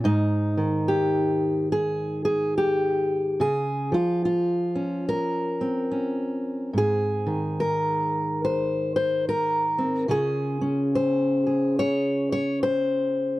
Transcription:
0.04 3.35 G#2 medium
0.04 1.72 D#4 medium
0.57 3.39 D#3 medium
0.88 1.72 G4 medium
1.72 2.24 G#4 medium
2.25 2.56 G#4 medium
2.58 3.40 G4 medium
3.40 3.92 C#3 medium
3.40 3.92 G#4 medium
3.92 6.71 F3 medium
3.92 4.24 F4 medium
4.25 5.08 F4 medium
4.75 5.90 C#4 soft
5.09 6.75 A#4 medium
5.61 7.63 C4 soft
5.91 6.71 C#4 soft
6.73 10.05 G#2 medium
6.78 8.43 G#4 medium
7.26 10.09 D#3 medium
7.60 8.43 A#4 medium
8.45 8.95 C5 medium
8.96 9.26 C5 medium
9.29 10.11 A#4 medium
9.78 10.09 C4 soft
10.08 13.39 C#3 medium
10.08 10.60 C#4 soft
10.08 13.39 F4 soft
10.08 11.45 G#4 medium
10.61 13.39 C#4 medium
10.95 11.78 C5 medium
11.47 13.39 G#4 soft
11.79 12.30 C#5 loud
12.32 12.62 C#5 loud
12.63 13.39 C5 loud

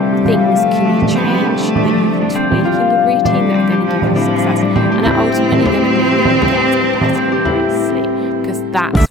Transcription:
0.00 4.12 C3 medium
0.00 4.11 D3 medium
0.00 4.11 F3 medium
0.00 0.58 G3 medium
0.00 4.12 G3 medium
0.00 4.11 A3 medium
0.00 1.15 C4 medium
0.00 0.85 D4 medium
0.00 4.11 D4 medium
0.00 0.31 E4 medium
0.00 0.12 G4 medium
0.00 4.11 D5 medium
0.00 4.13 E5 medium
0.12 1.31 G4 medium
0.12 cabasa soft
0.25 2.65 F4 medium
0.25 low conga medium
0.25 cabasa medium
0.56 1.19 A3 loud
0.73 cabasa soft
0.85 1.75 D4 medium
1.02 low conga medium
1.02 cabasa soft
1.15 1.49 B3 loud
1.15 2.35 C4 medium
1.32 2.51 G4 medium
1.47 2.67 A3 loud
1.47 cabasa medium
1.63 cabasa soft
1.75 2.21 D4 medium
1.75 low conga medium
1.75 cabasa soft
1.93 cabasa soft
2.06 cabasa medium
2.22 3.25 D4 medium
2.35 3.55 C4 medium
2.35 cabasa soft
2.51 3.71 G4 medium
2.51 low conga medium
2.51 cabasa soft
2.65 5.11 F4 medium
2.65 cabasa medium
2.83 cabasa soft
2.96 cabasa soft
3.13 cabasa soft
3.25 3.82 G3 medium
3.25 4.15 D4 medium
3.25 low conga medium
3.25 cabasa medium
3.55 4.75 C4 medium
3.55 cabasa soft
3.72 4.91 G4 medium
3.72 cabasa soft
3.86 4.14 F3 medium
3.86 cabasa medium
4.02 low conga medium
4.02 cabasa soft
4.13 7.74 A2 medium
4.13 7.75 D3 medium
4.13 4.64 F3 medium
4.13 7.75 G3 medium
4.13 7.71 A3 medium
4.13 7.71 C4 medium
4.13 7.76 C4 medium
4.13 4.61 D4 medium
4.13 7.76 E4 medium
4.13 6.52 G4 medium
4.13 7.71 B4 medium
4.62 5.08 G3 medium
4.62 5.65 D4 medium
4.76 5.95 C4 medium
4.76 low conga medium
4.76 cabasa soft
4.92 6.11 G4 medium
5.05 8.36 C4 loud
5.05 7.45 E4 medium
5.05 frame drum medium
5.52 low conga medium
5.52 cabasa soft
5.65 6.55 D4 medium
5.65 frame drum medium
5.83 cabasa soft
5.96 7.15 C4 medium
6.12 7.31 G4 medium
6.25 low conga medium
6.25 cabasa medium
6.42 frame drum medium
6.55 7.01 D4 medium
6.55 cabasa soft
6.73 cabasa soft
6.86 cabasa medium
7.01 8.95 D4 medium
7.01 low conga medium
7.01 cabasa soft
7.15 9.06 C4 medium
7.32 9.06 G4 medium
7.32 cabasa soft
7.45 9.06 E4 medium
7.45 frame drum medium
7.45 cabasa medium
8.93 9.06 D2 loud
8.93 9.06 C3 medium
8.93 9.06 D3 medium
8.93 9.06 G3 medium
8.93 9.06 A3 loud
8.93 9.06 D4 medium
8.93 9.06 E5 loud
8.93 kick loud
8.93 cabasa soft

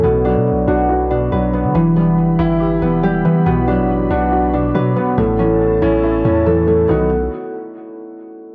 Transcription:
0.00 0.37 B1 loud
0.00 1.09 B2 medium
0.00 3.15 A3 medium
0.00 1.53 B3 medium
0.00 0.31 C#4 medium
0.00 1.57 E4 medium
0.00 1.73 F#4 medium
0.00 1.80 A4 medium
0.00 1.73 B4 medium
0.00 1.73 D5 medium
0.00 5.14 B5 medium
0.25 1.31 F#3 medium
0.25 1.10 D4 medium
0.36 0.53 B2 loud
0.52 0.67 B1 loud
0.68 1.29 B1 loud
0.68 1.75 D4 medium
0.68 3.09 F#4 medium
0.89 1.75 F#4 medium
1.11 1.75 B2 medium
1.11 3.67 D4 medium
1.32 1.66 B1 loud
1.32 1.75 F#3 medium
1.32 3.37 B4 medium
1.53 1.75 B3 medium
1.53 1.96 B3 medium
1.64 1.74 D3 loud
1.75 2.19 E1 loud
1.75 2.80 E3 medium
1.75 3.24 E3 medium
1.75 3.44 G4 medium
1.75 5.14 B4 medium
1.75 3.44 E5 medium
1.96 3.02 G3 medium
1.96 2.82 B3 medium
2.18 2.30 F#1 loud
2.28 2.39 E1 loud
2.39 2.80 G1 loud
2.39 3.46 E4 loud
2.39 5.00 E4 medium
2.60 3.46 G4 medium
2.82 3.23 E1 loud
2.82 3.46 E3 medium
2.82 3.46 B3 medium
3.03 3.46 G3 medium
3.03 4.17 G4 medium
3.25 3.51 E3 medium
3.25 3.46 B3 medium
3.46 3.80 B1 loud
3.46 4.52 B2 medium
3.46 4.96 B3 loud
3.46 5.16 F#4 medium
3.46 5.16 D5 medium
3.68 4.73 F#3 medium
3.68 4.53 D4 medium
3.78 4.09 A1 loud
4.10 4.72 B1 loud
4.10 5.18 D4 loud
4.10 6.54 F#4 medium
4.32 5.18 F#4 medium
4.53 5.18 B2 medium
4.53 5.45 D4 medium
4.75 4.95 B2 loud
4.75 5.18 F#3 medium
4.75 6.80 B4 medium
4.96 5.18 B3 medium
4.96 6.87 B3 medium
5.18 5.79 A1 loud
5.18 6.23 A2 medium
5.18 6.46 A3 loud
5.18 6.87 E4 medium
5.18 6.87 A4 medium
5.18 6.87 C#5 medium
5.18 6.87 A5 medium
5.39 6.45 E3 medium
5.39 6.24 C#4 medium
5.82 6.23 A1 loud
5.82 6.89 C#4 loud
5.82 6.89 E4 medium
6.03 6.89 E4 medium
6.25 6.87 E2 loud
6.25 6.89 A2 medium
6.25 6.89 C#4 medium
6.46 6.89 E3 medium
6.46 6.89 A4 medium
6.67 6.89 A3 medium
6.88 7.29 B1 loud
6.88 7.09 B2 medium
6.88 7.09 D#3 medium
6.88 7.09 F#3 medium
6.88 7.09 B3 medium
6.88 7.09 D#4 medium
6.88 7.09 F#4 loud
6.88 7.09 D#5 medium
6.88 7.09 F#5 medium

